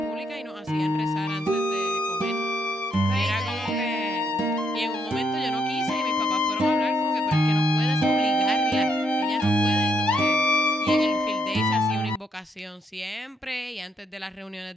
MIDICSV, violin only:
0, 0, Header, 1, 2, 480
1, 0, Start_track
1, 0, Key_signature, -3, "major"
1, 0, Tempo, 860832
1, 377, Tempo, 779221
1, 378, Time_signature, 3, 2, 24, 8
1, 857, Tempo, 731707
1, 3257, Tempo, 775194
1, 3737, Tempo, 715137
1, 5177, Tempo, 693642
1, 6137, Tempo, 750939
1, 6617, Tempo, 699301
1, 7978, End_track
2, 0, Start_track
2, 0, Title_t, "Violin"
2, 0, Program_c, 0, 40
2, 0, Note_on_c, 0, 82, 59
2, 123, Note_off_c, 0, 82, 0
2, 377, Note_on_c, 0, 82, 78
2, 741, Note_on_c, 0, 86, 72
2, 750, Note_off_c, 0, 82, 0
2, 863, Note_on_c, 0, 87, 89
2, 872, Note_off_c, 0, 86, 0
2, 1354, Note_on_c, 0, 86, 83
2, 1364, Note_off_c, 0, 87, 0
2, 1817, Note_off_c, 0, 86, 0
2, 1821, Note_on_c, 0, 84, 87
2, 2184, Note_on_c, 0, 80, 77
2, 2194, Note_off_c, 0, 84, 0
2, 2299, Note_on_c, 0, 82, 94
2, 2309, Note_off_c, 0, 80, 0
2, 2900, Note_on_c, 0, 84, 77
2, 2910, Note_off_c, 0, 82, 0
2, 3014, Note_on_c, 0, 82, 84
2, 3024, Note_off_c, 0, 84, 0
2, 3141, Note_on_c, 0, 80, 83
2, 3151, Note_off_c, 0, 82, 0
2, 3244, Note_off_c, 0, 80, 0
2, 3248, Note_on_c, 0, 79, 91
2, 3733, Note_on_c, 0, 84, 103
2, 3743, Note_off_c, 0, 79, 0
2, 4225, Note_off_c, 0, 84, 0
2, 4230, Note_on_c, 0, 82, 96
2, 4701, Note_on_c, 0, 80, 103
2, 4711, Note_off_c, 0, 82, 0
2, 5172, Note_on_c, 0, 79, 107
2, 5182, Note_off_c, 0, 80, 0
2, 5771, Note_on_c, 0, 77, 91
2, 5781, Note_off_c, 0, 79, 0
2, 5882, Note_off_c, 0, 77, 0
2, 5886, Note_on_c, 0, 79, 98
2, 5996, Note_on_c, 0, 82, 95
2, 6006, Note_off_c, 0, 79, 0
2, 6118, Note_on_c, 0, 80, 113
2, 6129, Note_off_c, 0, 82, 0
2, 6608, Note_on_c, 0, 86, 116
2, 6617, Note_off_c, 0, 80, 0
2, 7097, Note_on_c, 0, 84, 92
2, 7107, Note_off_c, 0, 86, 0
2, 7143, Note_on_c, 0, 86, 65
2, 7153, Note_off_c, 0, 84, 0
2, 7176, Note_on_c, 0, 84, 83
2, 7186, Note_off_c, 0, 86, 0
2, 7560, Note_off_c, 0, 84, 0
2, 7564, Note_on_c, 0, 83, 108
2, 7678, Note_on_c, 0, 81, 93
2, 7689, Note_off_c, 0, 83, 0
2, 7804, Note_on_c, 0, 79, 92
2, 7814, Note_off_c, 0, 81, 0
2, 7920, Note_off_c, 0, 79, 0
2, 7924, Note_on_c, 0, 83, 85
2, 7978, Note_off_c, 0, 83, 0
2, 7978, End_track
0, 0, End_of_file